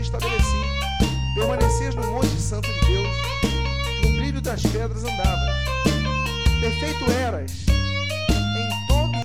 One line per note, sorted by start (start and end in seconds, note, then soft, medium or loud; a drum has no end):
0.00 0.37 A#1 medium
0.00 0.11 A#4 medium
0.20 0.40 G4 medium
0.20 closed hi-hat medium
0.39 0.98 C#2 medium
0.39 0.61 C5 medium
0.39 kick medium
0.39 closed hi-hat medium
0.64 0.81 C#5 medium
0.81 1.01 G5 medium
0.81 closed hi-hat medium
1.00 1.59 C2 medium
1.00 1.42 A#5 medium
1.00 kick medium
1.00 snare loud
1.00 closed hi-hat medium
1.41 1.60 C#5 medium
1.41 closed hi-hat medium
1.57 2.19 A#1 medium
1.57 1.62 A4 medium
1.57 kick medium
1.57 closed hi-hat medium
1.62 2.00 A#4 loud
1.97 2.03 A4 medium
2.02 2.54 A#4 medium
2.02 closed hi-hat medium
2.21 2.80 G#1 medium
2.21 snare loud
2.21 closed hi-hat medium
2.63 2.83 C#5 medium
2.63 closed hi-hat medium
2.82 3.41 A#1 medium
2.82 3.03 A#4 medium
2.82 kick loud
2.82 closed hi-hat medium
3.05 3.23 C#5 medium
3.24 3.43 C#5 medium
3.24 closed hi-hat medium
3.42 4.02 C2 medium
3.42 3.63 A#4 medium
3.42 kick medium
3.42 snare loud
3.42 closed hi-hat medium
3.65 3.84 C#5 medium
3.84 4.18 A#4 loud
3.84 closed hi-hat medium
4.03 4.62 D2 medium
4.03 kick loud
4.03 closed hi-hat medium
4.44 snare soft
4.44 closed hi-hat medium
4.63 5.23 A#1 medium
4.63 snare loud
4.63 closed hi-hat medium
5.05 5.26 G5 medium
5.05 closed hi-hat medium
5.24 5.84 C2 medium
5.24 5.46 F5 medium
5.24 kick medium
5.24 closed hi-hat medium
5.48 5.66 D5 medium
5.66 5.86 C5 medium
5.66 closed hi-hat medium
5.85 6.44 D2 medium
5.85 6.06 D5 medium
5.85 snare loud
5.85 closed hi-hat medium
6.06 6.26 C5 medium
6.26 6.45 A#4 medium
6.26 closed hi-hat medium
6.46 7.06 D#2 medium
6.46 7.05 A#4 medium
6.46 kick loud
6.46 closed hi-hat medium
6.87 snare soft
6.87 closed hi-hat medium
7.07 7.66 F2 medium
7.07 snare loud
7.07 closed hi-hat medium
7.48 closed hi-hat medium
7.67 8.27 G2 medium
7.67 8.08 C#5 medium
7.67 kick loud
7.67 closed hi-hat medium
8.09 8.29 D#5 medium
8.09 closed hi-hat medium
8.29 8.88 G#2 medium
8.29 8.69 F5 medium
8.29 kick medium
8.29 snare loud
8.29 closed hi-hat medium
8.70 9.10 A#5 medium
8.70 closed hi-hat medium
8.90 9.22 A#2 loud
8.90 kick loud
8.90 closed hi-hat medium
9.14 9.22 F5 medium